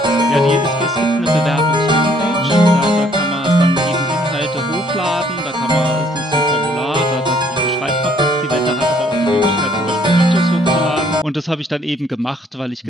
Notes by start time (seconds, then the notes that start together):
0.04 A#2 D#4 C5 G5
0.19 A#4
0.34 C#3
0.49 G#4
0.64 C3 G4
0.81 F4
0.96 A#2 G4
1.26 D#3 C5 D#5
1.58 A#4
1.73 G#4
1.88 D#3 A#3 G4 F5
2.04 D#5
2.19 G3
2.34 D5
2.50 F3 G#3 C5
2.66 A#4
2.82 G#3 C4 C5
3.13 G3 D4 F5
3.44 F3 D#5
3.60 D5
3.76 C3 D#4 G4 C5
3.93 F4
4.09 D#4
4.25 D4
4.41 C4
4.57 A#3
4.72 C4
4.88 D4
5.04 D#4
5.20 D4
5.38 C4
5.54 A#3
5.69 D#3 C5 C6
5.85 A#5
6.16 G#5
6.32 D3 A#4 G5
6.47 F5
6.63 G5
6.94 C3 G#4 C6
7.25 F4 A#5
7.41 G#5
7.56 B2 G4 G5
7.88 C3 F5
8.03 D#5
8.18 D3 F4 D5
8.50 B2 D#5
8.65 F5
8.81 C3 D#4 D#5
9.11 A#2
9.26 G#2
9.42 G2 G3 G4 A#5
9.58 F4
9.73 A2
9.88 D#4
10.04 A#2 F3 D4 A5
10.19 C4
10.35 D4
10.66 C3 D#3 G4 G5
10.97 G2 F4
11.12 D#4